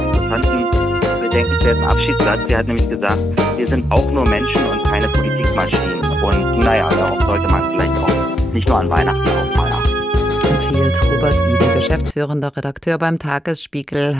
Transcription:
Already playing: C2 G#3 C4 D#4 F4 C5
0.13 G#1 F4, kick, closed hi-hat
0.42 G#3 C4 F4 C5, kick, closed hi-hat
0.58 muted fingered electric bass stroke
0.73 G1 G#3 C4 F4 C5, kick, snare, closed hi-hat
1.02 G#1 G#3 C4 F4 G#4 C5 F5, snare, closed hi-hat
1.31 F2 A#4, closed hi-hat
1.47 E2
1.60 D#2 G3 A#3 D#4 A#4, kick, closed hi-hat
1.90 A#1, kick, closed hi-hat
2.19 G3 A#3 D#4 G4 A#4 D#5, snare, closed hi-hat
2.49 G1, kick, closed hi-hat
2.78 G3 A#3 D#4 A#4, kick, closed hi-hat
2.94 muted fingered electric bass stroke
3.08 F1 G3 A#3 D#4 A#4, snare, closed hi-hat
3.37 G1 G3 A#3 D#4 G4 A#4 D#5, snare, closed hi-hat
3.67 D#2, closed hi-hat
3.82 D2
3.96 C#2 F3 G#3 C#4 G#4, kick, closed hi-hat
4.26 G#1 G#4, kick, closed hi-hat
4.55 F3 G#3 C#4 F4 G#4 C#5 F5, snare, closed hi-hat
4.85 C#2 G#4, kick, closed hi-hat
4.99 snare
5.14 C#3 F3 G#3 C#4 D#4 C5, kick, closed hi-hat
5.43 G#1 F3 G#3 C#4 G#4, kick, snare, closed hi-hat
5.58 snare
5.72 C2 F3 G#3 C#4 F4 G#4 A#4 C#5 F5, snare, closed hi-hat
6.02 D2 G#4, closed hi-hat
6.16 C#2
6.31 C2 F3 G3 C4 F4 G4, kick, closed hi-hat
6.61 G1 G4, kick, closed hi-hat
6.90 F3 G3 C4 F4 G4 C5 F5, snare, closed hi-hat
7.20 F1 E4, kick, closed hi-hat
7.48 C2 E3 G3 C4 G4, kick, closed hi-hat
7.77 C#2 E3 G3 C4 G4, snare, closed hi-hat
7.93 snare
8.07 C2 E3 G3 C4 E4 G4 C5 E5, snare, closed hi-hat
8.38 G1, kick, closed hi-hat
8.52 F#1
8.65 F1 F3 G#3 C4 G#4, kick, closed hi-hat
8.97 C2 G4, kick, closed hi-hat
9.25 F3 G#3 C4 F4 G#4 C5 F5, snare, closed hi-hat
9.55 A#1 G#4, kick, closed hi-hat
9.70 snare
9.84 F3 G#3 C4 G#4, kick, closed hi-hat
9.99 muted fingered electric bass stroke
10.12 G#1 F3 G#3 C4 G#4, kick, snare, closed hi-hat
10.29 snare
10.42 C2 F3 G#3 C4 F4 G#4 C5 F5, snare, closed hi-hat
10.73 F2 C#5, closed hi-hat
11.01 A#1 F3 A#3 C#4 A#4, kick, closed hi-hat
11.31 F2, kick, closed hi-hat
11.60 F3 A#3 C#4 F4 A#4 C#5 F5, snare, closed hi-hat
11.90 C#2, kick, closed hi-hat
12.05 snare

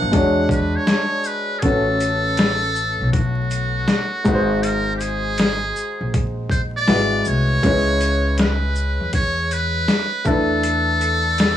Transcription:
Already playing: A#3 D4 E4 C5 F#5
0.02 G1
0.12 E2 G#3 D4 F#4 C#5, kick, closed hi-hat
0.49 B4, kick, closed hi-hat, shaker
0.76 C#5
0.87 snare, closed hi-hat
1.24 B4, shaker
1.59 A1 A3 C#4 G#4 A4, kick, closed hi-hat
1.64 F#4 B4
2.00 closed hi-hat, shaker
2.37 snare, closed hi-hat
2.76 shaker
3.01 B1
3.13 F#4, kick, closed hi-hat
3.51 closed hi-hat, shaker
3.88 snare, closed hi-hat
4.24 G#1 G#3 D#4 F#4 B4, kick, shaker
4.34 C5
4.63 A#4, closed hi-hat
4.96 G4
5.01 G#4, closed hi-hat, shaker
5.38 snare, closed hi-hat
5.76 shaker
6.01 A#1
6.14 kick, closed hi-hat
6.50 C5, kick, closed hi-hat, shaker
6.77 D5
6.88 G#1 G#3 E4 F#4 B4, snare, closed hi-hat
7.25 C2 C#5, shaker
7.63 C#2 G#3 C#4 E4 B4, kick, closed hi-hat
8.01 closed hi-hat, shaker
8.38 B4, snare, closed hi-hat
8.76 shaker
9.00 E2
9.13 C#5, kick, closed hi-hat
9.51 B4, closed hi-hat, shaker
9.88 snare, closed hi-hat
10.25 E2 A3 D4 E4 A4 B4, kick, shaker
10.63 closed hi-hat
11.01 closed hi-hat, shaker
11.38 snare, closed hi-hat

